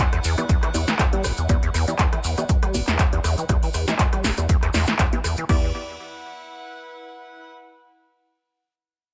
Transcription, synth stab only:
0, 0, Header, 1, 2, 480
1, 0, Start_track
1, 0, Key_signature, 1, "minor"
1, 0, Tempo, 500000
1, 1432, Time_signature, 4, 2, 24, 8
1, 8766, End_track
2, 0, Start_track
2, 0, Title_t, "Synth stab"
2, 0, Program_c, 0, 62
2, 363, Note_on_c, 0, 59, 95
2, 363, Note_on_c, 0, 64, 86
2, 364, Note_on_c, 0, 67, 87
2, 364, Note_on_c, 0, 74, 105
2, 445, Note_off_c, 0, 59, 0
2, 445, Note_off_c, 0, 64, 0
2, 445, Note_off_c, 0, 67, 0
2, 445, Note_off_c, 0, 74, 0
2, 713, Note_on_c, 0, 59, 78
2, 713, Note_on_c, 0, 64, 73
2, 713, Note_on_c, 0, 67, 74
2, 713, Note_on_c, 0, 74, 85
2, 810, Note_off_c, 0, 59, 0
2, 810, Note_off_c, 0, 64, 0
2, 810, Note_off_c, 0, 67, 0
2, 810, Note_off_c, 0, 74, 0
2, 1083, Note_on_c, 0, 59, 82
2, 1083, Note_on_c, 0, 64, 77
2, 1083, Note_on_c, 0, 67, 73
2, 1083, Note_on_c, 0, 74, 90
2, 1406, Note_off_c, 0, 59, 0
2, 1406, Note_off_c, 0, 64, 0
2, 1406, Note_off_c, 0, 67, 0
2, 1406, Note_off_c, 0, 74, 0
2, 1433, Note_on_c, 0, 59, 88
2, 1433, Note_on_c, 0, 64, 82
2, 1433, Note_on_c, 0, 67, 86
2, 1433, Note_on_c, 0, 74, 102
2, 1584, Note_off_c, 0, 64, 0
2, 1584, Note_off_c, 0, 67, 0
2, 1584, Note_off_c, 0, 74, 0
2, 1585, Note_off_c, 0, 59, 0
2, 1803, Note_on_c, 0, 59, 89
2, 1803, Note_on_c, 0, 64, 79
2, 1803, Note_on_c, 0, 67, 79
2, 1803, Note_on_c, 0, 74, 96
2, 1885, Note_off_c, 0, 59, 0
2, 1885, Note_off_c, 0, 64, 0
2, 1885, Note_off_c, 0, 67, 0
2, 1885, Note_off_c, 0, 74, 0
2, 2282, Note_on_c, 0, 59, 94
2, 2282, Note_on_c, 0, 74, 104
2, 2283, Note_on_c, 0, 64, 86
2, 2283, Note_on_c, 0, 67, 89
2, 2365, Note_off_c, 0, 59, 0
2, 2365, Note_off_c, 0, 64, 0
2, 2365, Note_off_c, 0, 67, 0
2, 2365, Note_off_c, 0, 74, 0
2, 2632, Note_on_c, 0, 67, 71
2, 2633, Note_on_c, 0, 59, 78
2, 2633, Note_on_c, 0, 64, 70
2, 2633, Note_on_c, 0, 74, 86
2, 2730, Note_off_c, 0, 59, 0
2, 2730, Note_off_c, 0, 64, 0
2, 2730, Note_off_c, 0, 67, 0
2, 2730, Note_off_c, 0, 74, 0
2, 3003, Note_on_c, 0, 59, 84
2, 3003, Note_on_c, 0, 64, 75
2, 3003, Note_on_c, 0, 67, 76
2, 3003, Note_on_c, 0, 74, 93
2, 3326, Note_off_c, 0, 59, 0
2, 3326, Note_off_c, 0, 64, 0
2, 3326, Note_off_c, 0, 67, 0
2, 3326, Note_off_c, 0, 74, 0
2, 3353, Note_on_c, 0, 59, 93
2, 3353, Note_on_c, 0, 64, 80
2, 3353, Note_on_c, 0, 67, 82
2, 3353, Note_on_c, 0, 74, 98
2, 3504, Note_off_c, 0, 59, 0
2, 3504, Note_off_c, 0, 64, 0
2, 3504, Note_off_c, 0, 67, 0
2, 3504, Note_off_c, 0, 74, 0
2, 3723, Note_on_c, 0, 59, 86
2, 3723, Note_on_c, 0, 64, 79
2, 3723, Note_on_c, 0, 67, 78
2, 3723, Note_on_c, 0, 74, 93
2, 3805, Note_off_c, 0, 59, 0
2, 3805, Note_off_c, 0, 64, 0
2, 3805, Note_off_c, 0, 67, 0
2, 3805, Note_off_c, 0, 74, 0
2, 4202, Note_on_c, 0, 64, 87
2, 4203, Note_on_c, 0, 59, 95
2, 4203, Note_on_c, 0, 67, 86
2, 4203, Note_on_c, 0, 74, 105
2, 4285, Note_off_c, 0, 59, 0
2, 4285, Note_off_c, 0, 64, 0
2, 4285, Note_off_c, 0, 67, 0
2, 4285, Note_off_c, 0, 74, 0
2, 4552, Note_on_c, 0, 59, 94
2, 4552, Note_on_c, 0, 64, 86
2, 4553, Note_on_c, 0, 67, 84
2, 4553, Note_on_c, 0, 74, 103
2, 4650, Note_off_c, 0, 59, 0
2, 4650, Note_off_c, 0, 64, 0
2, 4650, Note_off_c, 0, 67, 0
2, 4650, Note_off_c, 0, 74, 0
2, 4922, Note_on_c, 0, 59, 90
2, 4922, Note_on_c, 0, 64, 79
2, 4922, Note_on_c, 0, 76, 94
2, 4923, Note_on_c, 0, 67, 79
2, 5005, Note_off_c, 0, 59, 0
2, 5005, Note_off_c, 0, 64, 0
2, 5005, Note_off_c, 0, 67, 0
2, 5005, Note_off_c, 0, 76, 0
2, 5272, Note_on_c, 0, 59, 82
2, 5272, Note_on_c, 0, 64, 76
2, 5272, Note_on_c, 0, 67, 78
2, 5272, Note_on_c, 0, 74, 92
2, 5454, Note_off_c, 0, 64, 0
2, 5454, Note_off_c, 0, 67, 0
2, 5454, Note_off_c, 0, 74, 0
2, 5455, Note_off_c, 0, 59, 0
2, 8766, End_track
0, 0, End_of_file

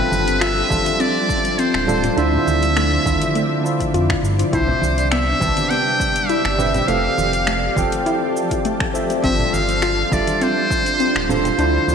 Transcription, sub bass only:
0, 0, Header, 1, 2, 480
1, 0, Start_track
1, 0, Tempo, 588235
1, 1777, Time_signature, 4, 2, 24, 8
1, 9746, End_track
2, 0, Start_track
2, 0, Title_t, "Sub bass"
2, 0, Program_c, 0, 38
2, 93, Note_on_c, 0, 31, 86
2, 514, Note_off_c, 0, 31, 0
2, 575, Note_on_c, 0, 31, 93
2, 661, Note_off_c, 0, 31, 0
2, 1422, Note_on_c, 0, 26, 103
2, 1715, Note_off_c, 0, 26, 0
2, 1773, Note_on_c, 0, 38, 102
2, 1939, Note_off_c, 0, 38, 0
2, 2017, Note_on_c, 0, 38, 76
2, 2436, Note_off_c, 0, 38, 0
2, 2496, Note_on_c, 0, 38, 94
2, 2581, Note_off_c, 0, 38, 0
2, 3215, Note_on_c, 0, 41, 90
2, 3380, Note_off_c, 0, 41, 0
2, 3454, Note_on_c, 0, 43, 105
2, 3620, Note_off_c, 0, 43, 0
2, 3696, Note_on_c, 0, 36, 95
2, 3861, Note_off_c, 0, 36, 0
2, 3937, Note_on_c, 0, 36, 77
2, 4356, Note_off_c, 0, 36, 0
2, 4416, Note_on_c, 0, 36, 98
2, 4501, Note_off_c, 0, 36, 0
2, 5263, Note_on_c, 0, 31, 102
2, 5555, Note_off_c, 0, 31, 0
2, 5616, Note_on_c, 0, 29, 104
2, 5781, Note_off_c, 0, 29, 0
2, 5856, Note_on_c, 0, 29, 81
2, 6276, Note_off_c, 0, 29, 0
2, 6338, Note_on_c, 0, 29, 91
2, 6422, Note_off_c, 0, 29, 0
2, 7538, Note_on_c, 0, 31, 99
2, 7702, Note_off_c, 0, 31, 0
2, 7775, Note_on_c, 0, 31, 79
2, 8196, Note_off_c, 0, 31, 0
2, 8256, Note_on_c, 0, 31, 101
2, 8341, Note_off_c, 0, 31, 0
2, 9102, Note_on_c, 0, 26, 101
2, 9395, Note_off_c, 0, 26, 0
2, 9452, Note_on_c, 0, 38, 99
2, 9619, Note_off_c, 0, 38, 0
2, 9692, Note_on_c, 0, 38, 82
2, 9746, Note_off_c, 0, 38, 0
2, 9746, End_track
0, 0, End_of_file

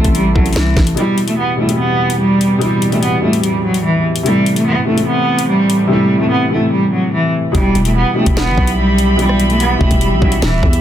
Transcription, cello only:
0, 0, Header, 1, 2, 480
1, 0, Start_track
1, 0, Key_signature, 1, "minor"
1, 0, Tempo, 410959
1, 1134, Time_signature, 4, 2, 24, 8
1, 12625, End_track
2, 0, Start_track
2, 0, Title_t, "Cello"
2, 0, Program_c, 0, 42
2, 0, Note_on_c, 0, 57, 82
2, 139, Note_off_c, 0, 57, 0
2, 177, Note_on_c, 0, 55, 84
2, 382, Note_off_c, 0, 55, 0
2, 419, Note_on_c, 0, 54, 75
2, 623, Note_off_c, 0, 54, 0
2, 651, Note_on_c, 0, 52, 81
2, 858, Note_off_c, 0, 52, 0
2, 1136, Note_on_c, 0, 55, 98
2, 1474, Note_off_c, 0, 55, 0
2, 1493, Note_on_c, 0, 57, 75
2, 1596, Note_off_c, 0, 57, 0
2, 1614, Note_on_c, 0, 59, 78
2, 1820, Note_off_c, 0, 59, 0
2, 1865, Note_on_c, 0, 57, 68
2, 2066, Note_off_c, 0, 57, 0
2, 2092, Note_on_c, 0, 59, 84
2, 2544, Note_off_c, 0, 59, 0
2, 2569, Note_on_c, 0, 55, 78
2, 3023, Note_off_c, 0, 55, 0
2, 3056, Note_on_c, 0, 55, 92
2, 3394, Note_off_c, 0, 55, 0
2, 3417, Note_on_c, 0, 57, 73
2, 3519, Note_off_c, 0, 57, 0
2, 3535, Note_on_c, 0, 59, 78
2, 3741, Note_off_c, 0, 59, 0
2, 3775, Note_on_c, 0, 57, 72
2, 3981, Note_off_c, 0, 57, 0
2, 4013, Note_on_c, 0, 55, 72
2, 4219, Note_off_c, 0, 55, 0
2, 4266, Note_on_c, 0, 54, 69
2, 4467, Note_off_c, 0, 54, 0
2, 4491, Note_on_c, 0, 52, 86
2, 4698, Note_off_c, 0, 52, 0
2, 4967, Note_on_c, 0, 55, 97
2, 5309, Note_off_c, 0, 55, 0
2, 5335, Note_on_c, 0, 57, 83
2, 5438, Note_off_c, 0, 57, 0
2, 5449, Note_on_c, 0, 59, 81
2, 5657, Note_off_c, 0, 59, 0
2, 5694, Note_on_c, 0, 57, 70
2, 5900, Note_off_c, 0, 57, 0
2, 5927, Note_on_c, 0, 59, 81
2, 6382, Note_off_c, 0, 59, 0
2, 6406, Note_on_c, 0, 55, 81
2, 6861, Note_off_c, 0, 55, 0
2, 6893, Note_on_c, 0, 55, 83
2, 7232, Note_off_c, 0, 55, 0
2, 7254, Note_on_c, 0, 57, 81
2, 7357, Note_off_c, 0, 57, 0
2, 7371, Note_on_c, 0, 59, 70
2, 7579, Note_off_c, 0, 59, 0
2, 7613, Note_on_c, 0, 57, 76
2, 7820, Note_off_c, 0, 57, 0
2, 7852, Note_on_c, 0, 55, 74
2, 8059, Note_off_c, 0, 55, 0
2, 8090, Note_on_c, 0, 54, 66
2, 8298, Note_off_c, 0, 54, 0
2, 8327, Note_on_c, 0, 52, 83
2, 8536, Note_off_c, 0, 52, 0
2, 8816, Note_on_c, 0, 55, 100
2, 9154, Note_off_c, 0, 55, 0
2, 9172, Note_on_c, 0, 57, 80
2, 9276, Note_off_c, 0, 57, 0
2, 9294, Note_on_c, 0, 59, 82
2, 9500, Note_off_c, 0, 59, 0
2, 9545, Note_on_c, 0, 57, 70
2, 9746, Note_off_c, 0, 57, 0
2, 9772, Note_on_c, 0, 59, 82
2, 10224, Note_off_c, 0, 59, 0
2, 10248, Note_on_c, 0, 55, 82
2, 10702, Note_off_c, 0, 55, 0
2, 10736, Note_on_c, 0, 55, 99
2, 11074, Note_off_c, 0, 55, 0
2, 11097, Note_on_c, 0, 57, 76
2, 11199, Note_off_c, 0, 57, 0
2, 11216, Note_on_c, 0, 59, 84
2, 11421, Note_off_c, 0, 59, 0
2, 11455, Note_on_c, 0, 57, 74
2, 11661, Note_off_c, 0, 57, 0
2, 11692, Note_on_c, 0, 55, 73
2, 11899, Note_off_c, 0, 55, 0
2, 11946, Note_on_c, 0, 54, 71
2, 12147, Note_off_c, 0, 54, 0
2, 12171, Note_on_c, 0, 52, 89
2, 12379, Note_off_c, 0, 52, 0
2, 12625, End_track
0, 0, End_of_file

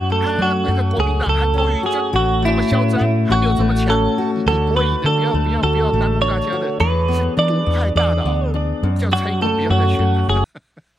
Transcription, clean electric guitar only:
0, 0, Header, 1, 2, 480
1, 0, Start_track
1, 0, Key_signature, 3, "minor"
1, 0, Tempo, 581395
1, 1767, Time_signature, 4, 2, 24, 8
1, 8622, End_track
2, 0, Start_track
2, 0, Title_t, "Clean electric guitar"
2, 0, Program_c, 0, 27
2, 100, Note_on_c, 0, 69, 74
2, 340, Note_off_c, 0, 69, 0
2, 348, Note_on_c, 0, 66, 68
2, 821, Note_off_c, 0, 66, 0
2, 825, Note_on_c, 0, 68, 79
2, 1039, Note_off_c, 0, 68, 0
2, 1068, Note_on_c, 0, 69, 83
2, 1294, Note_off_c, 0, 69, 0
2, 1304, Note_on_c, 0, 69, 72
2, 1533, Note_off_c, 0, 69, 0
2, 1536, Note_on_c, 0, 68, 66
2, 1778, Note_off_c, 0, 68, 0
2, 1781, Note_on_c, 0, 66, 85
2, 2021, Note_off_c, 0, 66, 0
2, 2025, Note_on_c, 0, 64, 79
2, 2741, Note_on_c, 0, 66, 81
2, 2757, Note_off_c, 0, 64, 0
2, 3215, Note_off_c, 0, 66, 0
2, 3218, Note_on_c, 0, 69, 76
2, 3548, Note_off_c, 0, 69, 0
2, 3696, Note_on_c, 0, 69, 85
2, 3931, Note_off_c, 0, 69, 0
2, 3934, Note_on_c, 0, 71, 91
2, 4154, Note_off_c, 0, 71, 0
2, 4178, Note_on_c, 0, 69, 87
2, 4619, Note_off_c, 0, 69, 0
2, 4652, Note_on_c, 0, 69, 82
2, 5129, Note_off_c, 0, 69, 0
2, 5132, Note_on_c, 0, 73, 89
2, 5614, Note_off_c, 0, 73, 0
2, 5617, Note_on_c, 0, 71, 95
2, 6059, Note_off_c, 0, 71, 0
2, 6099, Note_on_c, 0, 74, 87
2, 6539, Note_off_c, 0, 74, 0
2, 6583, Note_on_c, 0, 74, 84
2, 7021, Note_off_c, 0, 74, 0
2, 7537, Note_on_c, 0, 66, 94
2, 7776, Note_off_c, 0, 66, 0
2, 7779, Note_on_c, 0, 69, 95
2, 8009, Note_off_c, 0, 69, 0
2, 8013, Note_on_c, 0, 66, 91
2, 8496, Note_off_c, 0, 66, 0
2, 8499, Note_on_c, 0, 68, 88
2, 8622, Note_off_c, 0, 68, 0
2, 8622, End_track
0, 0, End_of_file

